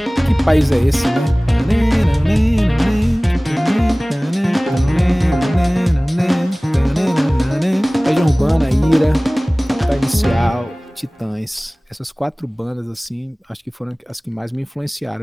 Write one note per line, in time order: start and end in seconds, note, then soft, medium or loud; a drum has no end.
0.06 0.17 A#4 loud
0.06 snare soft
0.17 1.01 F1 medium
0.17 0.27 C#4 medium
0.17 snare loud
0.17 clap loud
0.17 closed hi-hat medium
0.28 0.39 A#4 medium
0.28 kick medium
0.39 snare loud
0.39 closed hi-hat medium
0.50 0.58 D#4 loud
0.50 kick medium
0.61 snare soft
0.61 closed hi-hat medium
0.72 snare loud
0.72 closed hi-hat medium
0.83 kick medium
0.94 1.04 A#3 loud
0.94 snare soft
0.94 closed hi-hat medium
1.05 1.15 F4 medium
1.05 snare loud
1.05 clap loud
1.05 closed hi-hat medium
1.16 1.29 C#4 medium
1.16 1.29 F4 medium
1.16 1.29 A#4 medium
1.16 1.29 F5 medium
1.16 snare medium
1.27 1.89 A#1 medium
1.27 kick loud
1.27 closed hi-hat medium
1.48 1.59 A#3 medium
1.48 kick loud
1.48 closed hi-hat medium
1.60 snare soft
1.70 1.80 G#3 medium
1.70 kick medium
1.70 closed hi-hat medium
1.82 1.92 A#4 loud
1.92 2.58 F1 medium
1.92 2.02 C#4 medium
1.92 snare loud
1.92 clap loud
1.92 closed hi-hat medium
2.03 2.14 A#4 medium
2.03 kick loud
2.14 closed hi-hat medium
2.26 2.33 D#4 loud
2.36 kick loud
2.36 closed hi-hat medium
2.58 2.98 A#1 medium
2.58 2.66 D#4 medium
2.58 closed hi-hat medium
2.69 2.77 A#3 loud
2.80 2.87 A#3 medium
2.80 snare loud
2.80 clap loud
2.80 closed hi-hat medium
3.02 3.11 F1 medium
3.02 open hi-hat medium
3.24 3.34 F3 medium
3.24 kick loud
3.24 closed hi-hat medium
3.24 tambourine soft
3.35 snare soft
3.46 3.56 D#3 medium
3.46 closed hi-hat medium
3.46 tambourine medium
3.57 3.67 F4 loud
3.57 snare soft
3.57 tambourine soft
3.67 3.78 G#3 medium
3.67 snare loud
3.67 clap loud
3.67 closed hi-hat medium
3.67 tambourine soft
3.79 3.89 F4 medium
3.79 kick medium
3.89 snare medium
3.89 closed hi-hat medium
3.89 tambourine medium
4.00 4.08 A#3 loud
4.00 tambourine soft
4.11 closed hi-hat medium
4.11 tambourine soft
4.22 snare soft
4.33 closed hi-hat medium
4.33 tambourine medium
4.44 4.54 F3 loud
4.44 tambourine soft
4.55 4.66 C4 medium
4.55 snare loud
4.55 clap loud
4.55 closed hi-hat medium
4.55 tambourine soft
4.66 4.79 C4 medium
4.66 4.79 G4 medium
4.66 4.79 G#4 medium
4.66 4.79 F5 medium
4.66 snare medium
4.77 kick medium
4.77 closed hi-hat medium
4.77 tambourine medium
4.88 4.98 D#3 loud
4.88 tambourine soft
4.99 5.10 F3 medium
4.99 kick loud
4.99 closed hi-hat medium
4.99 tambourine soft
5.10 snare medium
5.20 5.31 D#3 medium
5.20 kick loud
5.20 closed hi-hat medium
5.20 tambourine medium
5.32 5.40 C4 medium
5.32 5.43 F4 loud
5.32 5.40 G4 medium
5.32 5.40 G#4 medium
5.32 5.40 F5 medium
5.32 tambourine soft
5.42 5.53 G#3 medium
5.42 snare loud
5.42 clap loud
5.42 closed hi-hat medium
5.42 tambourine soft
5.54 5.64 F4 medium
5.54 kick loud
5.64 closed hi-hat medium
5.64 tambourine medium
5.76 5.83 A#3 medium
5.76 tambourine soft
5.86 kick loud
5.86 closed hi-hat medium
5.86 tambourine soft
6.08 closed hi-hat medium
6.08 tambourine medium
6.19 6.29 F3 medium
6.19 tambourine soft
6.30 6.41 C4 medium
6.30 snare loud
6.30 clap loud
6.30 closed hi-hat medium
6.30 tambourine soft
6.52 open hi-hat medium
6.52 tambourine medium
6.63 6.73 D#3 loud
6.63 tambourine soft
6.74 6.85 A#3 medium
6.74 kick loud
6.74 closed hi-hat medium
6.74 tambourine soft
6.85 snare soft
6.96 7.06 G#3 medium
6.96 closed hi-hat medium
6.96 tambourine medium
7.07 7.17 A#4 loud
7.07 snare soft
7.07 tambourine soft
7.18 7.28 C#4 medium
7.18 snare loud
7.18 clap loud
7.18 closed hi-hat medium
7.18 tambourine soft
7.29 7.39 A#4 medium
7.29 kick medium
7.40 snare medium
7.40 closed hi-hat medium
7.40 tambourine medium
7.51 7.58 D#4 loud
7.51 tambourine soft
7.62 closed hi-hat medium
7.62 tambourine soft
7.73 snare soft
7.84 snare loud
7.84 closed hi-hat medium
7.84 tambourine medium
7.94 8.05 A#3 loud
7.94 snare loud
7.94 closed hi-hat medium
7.94 tambourine soft
8.06 8.16 F4 medium
8.06 snare loud
8.06 clap loud
8.06 closed hi-hat medium
8.06 tambourine soft
8.17 8.29 C#4 medium
8.17 8.29 F4 medium
8.17 8.29 A#4 medium
8.17 8.29 F5 medium
8.17 snare loud
8.17 closed hi-hat medium
8.27 kick loud
8.27 closed hi-hat medium
8.27 tambourine medium
8.39 8.49 G#3 loud
8.39 tambourine soft
8.49 8.60 A#3 medium
8.49 kick loud
8.49 closed hi-hat medium
8.49 tambourine soft
8.60 snare medium
8.71 8.81 G#3 medium
8.71 kick medium
8.71 closed hi-hat medium
8.71 tambourine medium
8.82 8.90 C#4 medium
8.82 8.90 F4 medium
8.82 8.90 A#4 medium
8.82 8.93 A#4 loud
8.82 8.90 F5 medium
8.82 tambourine soft
8.93 9.03 C#4 medium
8.93 snare loud
8.93 clap loud
8.93 closed hi-hat medium
8.93 tambourine soft
9.04 9.15 A#4 medium
9.04 kick medium
9.15 snare loud
9.15 closed hi-hat medium
9.15 tambourine medium
9.26 9.33 D#4 loud
9.26 snare loud
9.26 closed hi-hat medium
9.26 tambourine soft
9.37 snare loud
9.37 closed hi-hat medium
9.37 tambourine soft
9.48 kick medium
9.59 snare medium
9.59 closed hi-hat medium
9.59 tambourine medium
9.70 9.80 A#3 loud
9.70 snare loud
9.70 closed hi-hat medium
9.70 tambourine soft
9.80 9.91 F4 medium
9.80 kick medium
9.80 clap loud
9.80 tambourine soft
9.92 snare soft
9.92 closed hi-hat medium
10.02 snare loud
10.02 closed hi-hat medium
10.02 tambourine medium
10.13 10.23 G#3 medium
10.13 kick medium
10.13 tambourine soft
10.24 10.45 F1 medium
10.24 10.45 F3 medium
10.24 10.41 C4 medium
10.24 10.41 G4 medium
10.24 10.41 G#4 medium
10.24 10.41 F5 medium
10.24 snare loud
10.24 floor tom loud